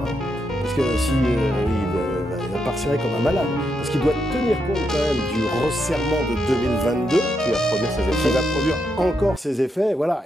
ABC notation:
X:1
M:4/4
L:1/8
Q:1/4=205
K:Bbm
V:1 name="Trumpet"
B A2 B =B d3 | c B A =A4 z | A F3 B4 | A3 G4 z |
B A3 c4 | B3 A4 z | d2 e e2 A B c- | c4- c z3 |]
V:2 name="Grand piano"
[D,D] [F,F]2 [_C_c]2 [^D,^D]2 [=C,=C] | [C,C]2 [G,G]2 [E,E] [Cc]2 [F,F] | z [A,A]2 [Dd]2 [F,F]2 [D,D] | [D,D]2 [B,B]2 [E,E] [Cc]2 [F,F]- |
[F,F] [A,A]2 [Cc]2 [F,F]2 [=D,=D] | [=D,=D]2 [A,A]2 [F,F] [D=d]2 [G,G]- | [G,G] [B,B]2 [Ee]2 [G,G]2 [E,E] | [E,E]2 [B,B]2 [=A,=A] [Ee]2 [F,F] |]
V:3 name="Upright bass" clef=bass
B,,,3 =G,,,3 C,,2- | C,,3 F,,2 C,, B,,,2- | B,,,3 B,,3 E,,2- | E,,3 A,,,2 C,, D,,2- |
D,,3 A,,,3 B,,,2- | B,,,3 F,,2 F,, E,,2- | E,,3 B,,,3 C,,2- | C,,3 F,,2 C,, B,,,2 |]